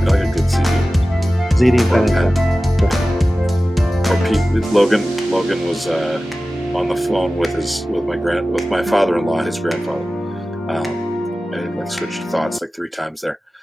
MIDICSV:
0, 0, Header, 1, 8, 480
1, 0, Start_track
1, 0, Tempo, 566038
1, 79, Time_signature, 4, 2, 24, 8
1, 10672, End_track
2, 0, Start_track
2, 0, Title_t, "Flute"
2, 0, Program_c, 0, 73
2, 78, Note_on_c, 0, 76, 102
2, 256, Note_off_c, 0, 76, 0
2, 446, Note_on_c, 0, 79, 85
2, 530, Note_off_c, 0, 79, 0
2, 560, Note_on_c, 0, 77, 88
2, 654, Note_off_c, 0, 77, 0
2, 927, Note_on_c, 0, 76, 96
2, 1010, Note_off_c, 0, 76, 0
2, 1166, Note_on_c, 0, 77, 83
2, 1249, Note_off_c, 0, 77, 0
2, 1408, Note_on_c, 0, 77, 82
2, 1490, Note_off_c, 0, 77, 0
2, 1760, Note_on_c, 0, 76, 89
2, 1853, Note_off_c, 0, 76, 0
2, 1999, Note_on_c, 0, 76, 104
2, 2177, Note_off_c, 0, 76, 0
2, 2366, Note_on_c, 0, 77, 84
2, 2449, Note_off_c, 0, 77, 0
2, 2480, Note_on_c, 0, 74, 84
2, 2574, Note_off_c, 0, 74, 0
2, 2847, Note_on_c, 0, 72, 79
2, 2930, Note_off_c, 0, 72, 0
2, 3200, Note_on_c, 0, 74, 88
2, 3377, Note_off_c, 0, 74, 0
2, 3440, Note_on_c, 0, 76, 77
2, 3534, Note_off_c, 0, 76, 0
2, 3680, Note_on_c, 0, 77, 82
2, 3774, Note_off_c, 0, 77, 0
2, 10672, End_track
3, 0, Start_track
3, 0, Title_t, "Analog polysynth"
3, 0, Program_c, 1, 90
3, 0, Note_on_c, 1, 57, 89
3, 0, Note_on_c, 1, 60, 82
3, 0, Note_on_c, 1, 64, 78
3, 0, Note_on_c, 1, 65, 80
3, 0, Note_on_c, 1, 69, 95
3, 318, Note_off_c, 1, 57, 0
3, 319, Note_off_c, 1, 60, 0
3, 319, Note_off_c, 1, 64, 0
3, 320, Note_off_c, 1, 65, 0
3, 320, Note_off_c, 1, 69, 0
3, 444, Note_on_c, 1, 57, 80
3, 445, Note_on_c, 1, 60, 72
3, 446, Note_on_c, 1, 64, 73
3, 447, Note_on_c, 1, 65, 70
3, 449, Note_on_c, 1, 67, 88
3, 1084, Note_off_c, 1, 57, 0
3, 1084, Note_off_c, 1, 60, 0
3, 1085, Note_off_c, 1, 64, 0
3, 1085, Note_off_c, 1, 65, 0
3, 1086, Note_off_c, 1, 67, 0
3, 1278, Note_on_c, 1, 57, 77
3, 1279, Note_on_c, 1, 60, 71
3, 1280, Note_on_c, 1, 64, 72
3, 1281, Note_on_c, 1, 65, 73
3, 1283, Note_on_c, 1, 69, 85
3, 1556, Note_off_c, 1, 57, 0
3, 1557, Note_off_c, 1, 60, 0
3, 1557, Note_off_c, 1, 64, 0
3, 1558, Note_off_c, 1, 65, 0
3, 1558, Note_off_c, 1, 69, 0
3, 1644, Note_on_c, 1, 57, 78
3, 1645, Note_on_c, 1, 60, 76
3, 1646, Note_on_c, 1, 64, 75
3, 1646, Note_on_c, 1, 65, 71
3, 1648, Note_on_c, 1, 69, 87
3, 1919, Note_off_c, 1, 57, 0
3, 1919, Note_off_c, 1, 60, 0
3, 1920, Note_off_c, 1, 64, 0
3, 1920, Note_off_c, 1, 65, 0
3, 1921, Note_off_c, 1, 69, 0
3, 1997, Note_on_c, 1, 57, 78
3, 1997, Note_on_c, 1, 60, 70
3, 1998, Note_on_c, 1, 64, 70
3, 2000, Note_on_c, 1, 65, 70
3, 2001, Note_on_c, 1, 69, 83
3, 2275, Note_off_c, 1, 57, 0
3, 2276, Note_off_c, 1, 60, 0
3, 2276, Note_off_c, 1, 64, 0
3, 2277, Note_off_c, 1, 65, 0
3, 2278, Note_off_c, 1, 69, 0
3, 2365, Note_on_c, 1, 57, 80
3, 2366, Note_on_c, 1, 60, 73
3, 2367, Note_on_c, 1, 64, 76
3, 2368, Note_on_c, 1, 65, 71
3, 2369, Note_on_c, 1, 69, 84
3, 3004, Note_off_c, 1, 57, 0
3, 3005, Note_off_c, 1, 60, 0
3, 3005, Note_off_c, 1, 64, 0
3, 3006, Note_off_c, 1, 65, 0
3, 3006, Note_off_c, 1, 69, 0
3, 3196, Note_on_c, 1, 57, 78
3, 3197, Note_on_c, 1, 60, 75
3, 3198, Note_on_c, 1, 64, 72
3, 3200, Note_on_c, 1, 65, 69
3, 3201, Note_on_c, 1, 72, 83
3, 3475, Note_off_c, 1, 57, 0
3, 3476, Note_off_c, 1, 60, 0
3, 3476, Note_off_c, 1, 64, 0
3, 3477, Note_off_c, 1, 65, 0
3, 3477, Note_off_c, 1, 72, 0
3, 3563, Note_on_c, 1, 57, 77
3, 3564, Note_on_c, 1, 60, 73
3, 3565, Note_on_c, 1, 64, 74
3, 3567, Note_on_c, 1, 65, 72
3, 3567, Note_on_c, 1, 69, 86
3, 3838, Note_off_c, 1, 57, 0
3, 3838, Note_off_c, 1, 60, 0
3, 3839, Note_off_c, 1, 64, 0
3, 3840, Note_off_c, 1, 65, 0
3, 3840, Note_off_c, 1, 69, 0
3, 3915, Note_on_c, 1, 57, 77
3, 3918, Note_on_c, 1, 60, 70
3, 3921, Note_on_c, 1, 62, 70
3, 3925, Note_on_c, 1, 65, 81
3, 7483, Note_off_c, 1, 57, 0
3, 7485, Note_off_c, 1, 60, 0
3, 7486, Note_off_c, 1, 62, 0
3, 7488, Note_off_c, 1, 65, 0
3, 7514, Note_on_c, 1, 55, 82
3, 7517, Note_on_c, 1, 58, 77
3, 7520, Note_on_c, 1, 62, 74
3, 7523, Note_on_c, 1, 65, 93
3, 10672, Note_off_c, 1, 55, 0
3, 10672, Note_off_c, 1, 58, 0
3, 10672, Note_off_c, 1, 62, 0
3, 10672, Note_off_c, 1, 65, 0
3, 10672, End_track
4, 0, Start_track
4, 0, Title_t, "Analog synth pad"
4, 0, Program_c, 2, 89
4, 0, Note_on_c, 2, 53, 84
4, 0, Note_on_c, 2, 69, 89
4, 0, Note_on_c, 2, 76, 90
4, 1726, Note_off_c, 2, 76, 0
4, 1760, Note_on_c, 2, 60, 90
4, 3885, Note_off_c, 2, 53, 0
4, 3885, Note_off_c, 2, 69, 0
4, 3898, Note_off_c, 2, 60, 0
4, 3918, Note_on_c, 2, 48, 71
4, 3919, Note_on_c, 2, 38, 82
4, 3919, Note_on_c, 2, 65, 90
4, 7485, Note_off_c, 2, 38, 0
4, 7485, Note_off_c, 2, 48, 0
4, 7485, Note_off_c, 2, 65, 0
4, 7520, Note_on_c, 2, 43, 76
4, 7520, Note_on_c, 2, 53, 71
4, 7520, Note_on_c, 2, 70, 84
4, 9420, Note_off_c, 2, 53, 0
4, 9441, Note_on_c, 2, 53, 69
4, 10672, Note_off_c, 2, 43, 0
4, 10672, Note_off_c, 2, 53, 0
4, 10672, Note_off_c, 2, 70, 0
4, 10672, End_track
5, 0, Start_track
5, 0, Title_t, "Fingered electric bass"
5, 0, Program_c, 3, 33
5, 0, Note_on_c, 3, 29, 93
5, 228, Note_off_c, 3, 29, 0
5, 318, Note_on_c, 3, 29, 101
5, 708, Note_off_c, 3, 29, 0
5, 802, Note_on_c, 3, 41, 100
5, 1190, Note_off_c, 3, 41, 0
5, 1281, Note_on_c, 3, 41, 106
5, 1669, Note_off_c, 3, 41, 0
5, 1760, Note_on_c, 3, 29, 95
5, 2149, Note_off_c, 3, 29, 0
5, 2239, Note_on_c, 3, 29, 95
5, 2628, Note_off_c, 3, 29, 0
5, 2721, Note_on_c, 3, 41, 93
5, 3110, Note_off_c, 3, 41, 0
5, 3200, Note_on_c, 3, 41, 103
5, 3589, Note_off_c, 3, 41, 0
5, 3679, Note_on_c, 3, 29, 93
5, 3873, Note_off_c, 3, 29, 0
5, 10672, End_track
6, 0, Start_track
6, 0, Title_t, "Downlifter"
6, 0, Program_c, 4, 103
6, 3919, Note_on_c, 4, 60, 77
6, 7759, Note_off_c, 4, 60, 0
6, 10672, End_track
7, 0, Start_track
7, 0, Title_t, "Swell"
7, 0, Program_c, 5, 103
7, 7759, Note_on_c, 5, 60, 80
7, 10672, Note_off_c, 5, 60, 0
7, 10672, End_track
8, 0, Start_track
8, 0, Title_t, "Drums"
8, 79, Note_on_c, 9, 36, 127
8, 79, Note_on_c, 9, 42, 91
8, 80, Note_on_c, 9, 54, 51
8, 164, Note_off_c, 9, 36, 0
8, 164, Note_off_c, 9, 42, 0
8, 165, Note_off_c, 9, 54, 0
8, 208, Note_on_c, 9, 54, 34
8, 293, Note_off_c, 9, 54, 0
8, 319, Note_on_c, 9, 42, 77
8, 322, Note_on_c, 9, 54, 55
8, 403, Note_off_c, 9, 42, 0
8, 407, Note_off_c, 9, 54, 0
8, 557, Note_on_c, 9, 39, 127
8, 558, Note_on_c, 9, 42, 104
8, 559, Note_on_c, 9, 54, 85
8, 563, Note_on_c, 9, 38, 106
8, 641, Note_off_c, 9, 39, 0
8, 643, Note_off_c, 9, 42, 0
8, 644, Note_off_c, 9, 54, 0
8, 648, Note_off_c, 9, 38, 0
8, 799, Note_on_c, 9, 42, 76
8, 800, Note_on_c, 9, 54, 53
8, 802, Note_on_c, 9, 36, 89
8, 884, Note_off_c, 9, 42, 0
8, 885, Note_off_c, 9, 54, 0
8, 887, Note_off_c, 9, 36, 0
8, 1038, Note_on_c, 9, 42, 68
8, 1042, Note_on_c, 9, 54, 63
8, 1123, Note_off_c, 9, 42, 0
8, 1126, Note_off_c, 9, 54, 0
8, 1278, Note_on_c, 9, 42, 71
8, 1281, Note_on_c, 9, 36, 99
8, 1282, Note_on_c, 9, 54, 46
8, 1363, Note_off_c, 9, 42, 0
8, 1366, Note_off_c, 9, 36, 0
8, 1366, Note_off_c, 9, 54, 0
8, 1407, Note_on_c, 9, 54, 33
8, 1492, Note_off_c, 9, 54, 0
8, 1519, Note_on_c, 9, 39, 111
8, 1519, Note_on_c, 9, 42, 87
8, 1520, Note_on_c, 9, 54, 94
8, 1525, Note_on_c, 9, 38, 90
8, 1603, Note_off_c, 9, 39, 0
8, 1603, Note_off_c, 9, 42, 0
8, 1605, Note_off_c, 9, 54, 0
8, 1610, Note_off_c, 9, 38, 0
8, 1760, Note_on_c, 9, 42, 80
8, 1761, Note_on_c, 9, 54, 50
8, 1844, Note_off_c, 9, 42, 0
8, 1846, Note_off_c, 9, 54, 0
8, 1999, Note_on_c, 9, 42, 95
8, 2001, Note_on_c, 9, 54, 53
8, 2084, Note_off_c, 9, 42, 0
8, 2086, Note_off_c, 9, 54, 0
8, 2128, Note_on_c, 9, 54, 34
8, 2213, Note_off_c, 9, 54, 0
8, 2237, Note_on_c, 9, 42, 74
8, 2241, Note_on_c, 9, 54, 53
8, 2322, Note_off_c, 9, 42, 0
8, 2326, Note_off_c, 9, 54, 0
8, 2365, Note_on_c, 9, 36, 95
8, 2450, Note_off_c, 9, 36, 0
8, 2476, Note_on_c, 9, 39, 127
8, 2478, Note_on_c, 9, 42, 97
8, 2480, Note_on_c, 9, 54, 84
8, 2483, Note_on_c, 9, 38, 102
8, 2561, Note_off_c, 9, 39, 0
8, 2562, Note_off_c, 9, 42, 0
8, 2565, Note_off_c, 9, 54, 0
8, 2568, Note_off_c, 9, 38, 0
8, 2719, Note_on_c, 9, 42, 76
8, 2720, Note_on_c, 9, 54, 51
8, 2722, Note_on_c, 9, 36, 91
8, 2803, Note_off_c, 9, 42, 0
8, 2805, Note_off_c, 9, 54, 0
8, 2806, Note_off_c, 9, 36, 0
8, 2958, Note_on_c, 9, 42, 67
8, 2962, Note_on_c, 9, 54, 60
8, 3043, Note_off_c, 9, 42, 0
8, 3046, Note_off_c, 9, 54, 0
8, 3197, Note_on_c, 9, 42, 74
8, 3199, Note_on_c, 9, 54, 47
8, 3200, Note_on_c, 9, 36, 94
8, 3282, Note_off_c, 9, 42, 0
8, 3284, Note_off_c, 9, 54, 0
8, 3285, Note_off_c, 9, 36, 0
8, 3325, Note_on_c, 9, 54, 33
8, 3410, Note_off_c, 9, 54, 0
8, 3438, Note_on_c, 9, 39, 112
8, 3438, Note_on_c, 9, 42, 85
8, 3439, Note_on_c, 9, 54, 93
8, 3444, Note_on_c, 9, 38, 87
8, 3522, Note_off_c, 9, 39, 0
8, 3523, Note_off_c, 9, 42, 0
8, 3524, Note_off_c, 9, 54, 0
8, 3529, Note_off_c, 9, 38, 0
8, 3679, Note_on_c, 9, 54, 51
8, 3680, Note_on_c, 9, 46, 82
8, 3764, Note_off_c, 9, 54, 0
8, 3765, Note_off_c, 9, 46, 0
8, 4396, Note_on_c, 9, 26, 107
8, 4481, Note_off_c, 9, 26, 0
8, 5357, Note_on_c, 9, 26, 92
8, 5442, Note_off_c, 9, 26, 0
8, 6315, Note_on_c, 9, 26, 111
8, 6400, Note_off_c, 9, 26, 0
8, 7279, Note_on_c, 9, 26, 99
8, 7363, Note_off_c, 9, 26, 0
8, 8236, Note_on_c, 9, 26, 113
8, 8321, Note_off_c, 9, 26, 0
8, 9198, Note_on_c, 9, 26, 103
8, 9283, Note_off_c, 9, 26, 0
8, 10156, Note_on_c, 9, 26, 113
8, 10241, Note_off_c, 9, 26, 0
8, 10672, End_track
0, 0, End_of_file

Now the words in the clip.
I like a good ziti. Ziti and penne, penne, yeah, definitely. Or Pete Logan. Logan was uh, on the phone with his with my grand with my father in law, his grandfather. Um, I like switched thoughts like three times there.